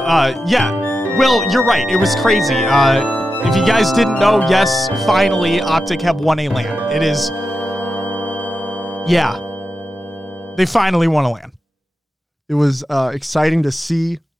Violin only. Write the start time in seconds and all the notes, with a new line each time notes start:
Already playing: G6
0.59 G6
0.83 A6
1.07 A#6
1.55 A#6
1.91 A#6
2.02 A6
2.25 A#6
2.50 A6
2.97 E6
3.32 E6
3.44 E6
4.16 F6
4.41 G6
4.54 A6
4.91 G6
6.50 G6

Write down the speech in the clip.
Uh, yeah, Will, you're right. It was crazy. Uh, if you guys didn't know, yes, finally, Optic have won a LAN. It is, yeah, they finally won a LAN. It was uh, exciting to see.